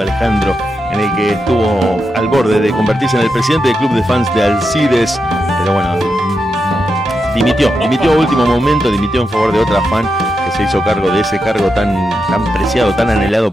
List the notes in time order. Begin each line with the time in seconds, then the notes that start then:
Already playing: E4
0.06 C2 G5, high conga, high timbale
0.24 G4, high conga
0.42 high conga, high timbale
0.59 C2 C5, high timbale
0.77 F5, high conga
0.85 C3
0.94 G4 G5, high conga, high timbale
1.11 E2, high conga
1.29 C4 F5, high conga, high timbale
1.47 F2 C4, high conga, high timbale
1.64 high conga, high timbale
1.82 A4, high conga, low timbale
1.99 F2, high timbale
2.17 F4, low timbale
2.25 F3
2.34 A4, low conga, low timbale
2.51 F3, low conga, low timbale
2.69 E4 A5, low conga, low timbale
2.86 C3 G5, high conga, high timbale
3.04 C3 C5, high conga
3.21 C6, high conga, high timbale
3.30 C3
3.39 G4, high timbale
3.57 G2 A5, high conga
3.74 E4, high conga, high timbale
3.83 C3
3.91 high conga
4.00 F#2
4.09 C5 G5, high conga, high timbale
4.26 F2 C4 F5, high conga, high timbale
4.44 F2 G4, high conga
4.61 E5, high conga, high timbale
4.70 F2
4.79 C4, high timbale
4.96 C2 F5, high conga, high timbale
5.14 G4 G5, high conga
5.23 F2
5.31 high conga, high timbale, low timbale
5.40 F2
5.49 D4 A5, high conga
5.66 G2 G5, high conga, high timbale
5.83 G2 A4, high conga
6.01 C6, high conga, high timbale
6.10 G2
6.19 G4, high timbale
6.36 D2 A5, high conga
6.53 D4, high conga, high timbale
6.62 G2
6.71 high conga, low timbale
6.79 G2
6.88 C5 G5, high conga, high timbale
7.05 C2 C4 E5, high conga, high timbale
7.23 C2 G4, high conga
7.40 D5, high conga, high timbale
7.49 C2
7.58 C4
7.64 low timbale
7.75 G2 E5, high conga, low timbale
7.87 low timbale
7.93 G4 G5, high conga
7.99 C2, low timbale
8.10 high conga
8.19 C2, low timbale
8.28 F4 D6, high conga
8.34 low timbale
8.45 C2 C6, high conga, high timbale
8.63 C2 C5 C6, high conga
8.80 high conga, high timbale
8.89 C2
8.98 G4, high timbale
9.15 G2, high conga
9.32 F4 C6, high conga, high timbale
9.41 C2
9.50 A#5, high conga
9.59 C2
9.67 C5, high conga, high timbale
9.85 F2 C4 C6, high timbale
10.02 F2 G4 G5, high conga
10.20 high conga, high timbale
10.28 F2
10.37 C4, high timbale
10.55 C2, high conga, high timbale
10.72 G4, high conga
10.80 F2
10.89 high conga, high timbale
10.98 F2
11.07 D4 G5, high conga
11.24 A#1, high conga, high timbale
11.41 A#1 A#4, high conga
11.58 F5, high conga, high timbale
11.67 A#1
11.76 F4, high timbale
11.94 F2 A#5, high conga
12.11 D4, high conga, high timbale
12.20 A#1
12.28 high conga, low timbale
12.37 A#1
12.46 C5 A5, high conga, high timbale
12.63 C2 C4 G5, high conga, high timbale
12.81 C2 G4, high conga, high timbale
12.98 high conga
13.07 C2
13.16 C4, high timbale